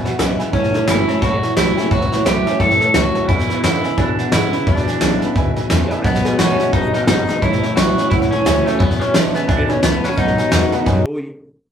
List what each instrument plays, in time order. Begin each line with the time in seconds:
Already playing: steel-string acoustic guitar B2
0.04 clean electric guitar E2 B2, honky-tonk piano B4 E5 F#5, muted upright bass stroke, snare
0.18 upright bass B1, clean electric guitar E2 C#3, steel-string acoustic guitar D3 G#3 B3 E4, honky-tonk piano B4 E5 G#5, snare, hi-hat pedal
0.38 clean electric guitar E2 C#3, steel-string acoustic guitar B3 E4, honky-tonk piano B4 E5 G#5, muted upright bass stroke, snare
0.52 upright bass A1, clean electric guitar A2 E3 C#4, steel-string acoustic guitar A2, honky-tonk piano C#5 E5 A5, kick, snare
0.64 snare
0.73 clean electric guitar A2 E3, honky-tonk piano C#5 E5 A5, muted upright bass stroke, snare
0.87 upright bass G1, clean electric guitar A2 F#3 E4, steel-string acoustic guitar E3 G3 C#4 E4, honky-tonk piano C#5 E5 G5, snare, hi-hat pedal
1.07 clean electric guitar A2 F#3, steel-string acoustic guitar C#4 E4, honky-tonk piano C#5 E5 A5, muted upright bass stroke, snare
1.22 upright bass A1, steel-string acoustic guitar E2, clean electric guitar A2 E3 F#4, honky-tonk piano C#5 E5 A5, kick, snare
1.42 clean electric guitar A2 E3, honky-tonk piano C#5 E5 A5, muted upright bass stroke, snare
1.56 upright bass B1, clean electric guitar A2 F#3 E4, steel-string acoustic guitar E3 G3 C#4 E4, honky-tonk piano C#5 E5 A5, snare, hi-hat pedal
1.77 clean electric guitar A2 F#3, steel-string acoustic guitar C#4 E4, honky-tonk piano C#5 E5 G5, muted upright bass stroke, snare
1.91 upright bass C#2, clean electric guitar A2 E3 F#4, steel-string acoustic guitar A2, honky-tonk piano C#5 E5 A5, kick, snare
2.02 snare
2.11 clean electric guitar A2 E3, honky-tonk piano C#5 E5 B5, muted upright bass stroke, snare
2.25 upright bass B1, clean electric guitar A2 F#3 G4, steel-string acoustic guitar E3 G3 C#4 E4, honky-tonk piano C#5 E5 B5, snare, hi-hat pedal
2.46 clean electric guitar A2 F#3, steel-string acoustic guitar C#4 E4, honky-tonk piano C#5 E5 A5, muted upright bass stroke, snare
2.59 upright bass A1, steel-string acoustic guitar G2, clean electric guitar A2 E3 A4, honky-tonk piano C#5 E5 A5, kick, snare
2.70 snare
2.80 clean electric guitar A2 E3, honky-tonk piano C#5 E5 A5, muted upright bass stroke, snare
2.94 upright bass C#2, steel-string acoustic guitar F#2, clean electric guitar A2 F#3 F#4, honky-tonk piano C#5 E5 A5, snare, hi-hat pedal
3.14 clean electric guitar A2 F#3, honky-tonk piano C#5 E5 A5, muted upright bass stroke, snare
3.28 clean electric guitar E2 B2 E4, upright bass E2, steel-string acoustic guitar E2, honky-tonk piano B4 E5 G#5, kick, snare
3.39 snare
3.49 clean electric guitar E2 B2, honky-tonk piano B4 E5 B5, muted upright bass stroke, snare
3.63 clean electric guitar E2 C#3 E4, upright bass A2, steel-string acoustic guitar D3 G#3 B3 E4, honky-tonk piano B4 E5 F#5, snare, hi-hat pedal
3.84 clean electric guitar E2 C#3, steel-string acoustic guitar B3 E4, honky-tonk piano B4 E5 G#5, muted upright bass stroke, snare
3.97 clean electric guitar E2 B2 D4, steel-string acoustic guitar B2, upright bass B2, honky-tonk piano B4 E5 G#5, kick, snare
4.18 clean electric guitar E2 B2, honky-tonk piano B4 E5 F#5, muted upright bass stroke, snare
4.32 clean electric guitar E2 C#3 E4, upright bass G#2, steel-string acoustic guitar D3 G#3 B3 E4, honky-tonk piano B4 E5 F#5, snare, hi-hat pedal
4.53 clean electric guitar E2 C#3, steel-string acoustic guitar B3 E4, honky-tonk piano B4 E5 B5, muted upright bass stroke, snare
4.67 clean electric guitar E2 B2 D4, upright bass E2, steel-string acoustic guitar E2, honky-tonk piano B4 E5 B5, kick, snare
4.77 snare
4.87 clean electric guitar E2 B2, honky-tonk piano B4 E5 G#5, muted upright bass stroke, snare
5.01 upright bass B1, clean electric guitar E2 C#3, steel-string acoustic guitar D3 G#3 B3 E4, honky-tonk piano B4 E5 G#5, snare, hi-hat pedal
5.22 clean electric guitar E2 C#3, steel-string acoustic guitar B3 E4, honky-tonk piano B4 E5 B5, snare
5.35 upright bass D2, clean electric guitar E2 B2, steel-string acoustic guitar G#2, honky-tonk piano B4 E5 G#5, kick, snare
5.56 clean electric guitar E2 B2, honky-tonk piano B4 E5 G#5, muted upright bass stroke, snare
5.70 clean electric guitar E2 C#3, upright bass E2, steel-string acoustic guitar A2, honky-tonk piano B4 E5 G#5, snare, hi-hat pedal
5.90 clean electric guitar E2 C#3, honky-tonk piano B4 E5 G#5, muted upright bass stroke, snare
6.04 upright bass B1, clean electric guitar B2 F#3 B3, steel-string acoustic guitar B2, honky-tonk piano B4 D#5 F#5, kick, snare
6.15 snare
6.24 clean electric guitar B2 F#3, honky-tonk piano B4 D#5 G#5, snare
6.38 upright bass A1, clean electric guitar B2 G#3 C#4, steel-string acoustic guitar D#3 A3 B3 F#4, honky-tonk piano B4 D#5 F#5, snare, hi-hat pedal
6.58 clean electric guitar B2 G#3, steel-string acoustic guitar B3, honky-tonk piano B4 D#5 F#5, muted upright bass stroke, snare
6.73 upright bass F#1, clean electric guitar B2 F#3 D#4, steel-string acoustic guitar C#3, honky-tonk piano B4 D#5 A5, kick, snare
6.93 clean electric guitar B2 F#3 D#4, honky-tonk piano B4 D#5 A5, muted upright bass stroke, snare
7.07 upright bass G#1, clean electric guitar B2 G#3 D#4, steel-string acoustic guitar B2, honky-tonk piano B4 D#5 F#5, snare, hi-hat pedal
7.28 clean electric guitar B2 G#3, honky-tonk piano B4 D#5 A5, muted upright bass stroke, snare
7.42 upright bass A1, clean electric guitar A2 E3 E4, steel-string acoustic guitar A2, honky-tonk piano C#5 E5 A5, kick, snare
7.53 snare
7.62 clean electric guitar A2 E3, honky-tonk piano C#5 E5 G5, muted upright bass stroke, snare
7.76 upright bass B1, clean electric guitar A2 F#3 F#4, steel-string acoustic guitar E3 G3 C#4 E4, honky-tonk piano C#5 E5 A5, snare, hi-hat pedal
7.97 clean electric guitar A2 F#3, steel-string acoustic guitar C#4 E4, honky-tonk piano C#5 E5 B5, snare
8.10 upright bass C#2, steel-string acoustic guitar E2, clean electric guitar A2 E3 E4, honky-tonk piano C#5 E5 F#5, kick, snare
8.22 snare
8.31 clean electric guitar A2 E3 C#4, honky-tonk piano C#5 E5 A5, muted upright bass stroke, snare
8.45 upright bass D2, clean electric guitar A2 F#3, steel-string acoustic guitar E3 G3 C#4 E4, honky-tonk piano C#5 E5 G5, snare, hi-hat pedal
8.65 clean electric guitar A2 F#3 A3, steel-string acoustic guitar C#4 E4, honky-tonk piano C#5 E5 A5, muted upright bass stroke, snare
8.79 steel-string acoustic guitar E2, upright bass E2, clean electric guitar E2 B2 B3, honky-tonk piano B4 E5 G#5, kick, snare
8.91 snare
8.99 clean electric guitar E2 B2 C#4, honky-tonk piano B4 E5 G#5, muted upright bass stroke, snare
9.14 upright bass B1, clean electric guitar E2 C#3 D4, steel-string acoustic guitar D3 G#3 B3 E4, honky-tonk piano B4 E5 G#5, snare, hi-hat pedal
9.34 clean electric guitar E2 C#3 B3, steel-string acoustic guitar B3 E4, honky-tonk piano B4 E5 G#5, muted upright bass stroke, snare
9.48 upright bass D2, clean electric guitar E2 B2 D4, steel-string acoustic guitar G#2, honky-tonk piano B4 E5 G#5, kick, snare
9.68 clean electric guitar E2 B2 C#4, honky-tonk piano B4 E5 G#5, muted upright bass stroke, snare
9.82 upright bass C#2, clean electric guitar E2 C#3 B3, steel-string acoustic guitar A2, honky-tonk piano B4 E5 G#5, snare, hi-hat pedal
10.03 clean electric guitar E2 C#3 C#4, honky-tonk piano B4 E5 B5, muted upright bass stroke, snare
10.17 upright bass B1, steel-string acoustic guitar B2, clean electric guitar B2 F#3 D#4, honky-tonk piano B4 D#5 F#5, kick, snare
10.28 snare
10.37 clean electric guitar B2 F#3, honky-tonk piano B4 D#5 G#5, muted upright bass stroke, snare
10.51 upright bass E2, clean electric guitar B2 G#3, steel-string acoustic guitar D#3 A3 B3 F#4, honky-tonk piano B4 D#5 G#5, snare, hi-hat pedal
10.72 clean electric guitar B2 G#3, steel-string acoustic guitar B3 F#4, honky-tonk piano B4 D#5 F#5 A5, muted upright bass stroke, snare
10.86 upright bass F#2, steel-string acoustic guitar F#2, clean electric guitar B2 F#3, honky-tonk piano B4 D#5 G#5, kick, snare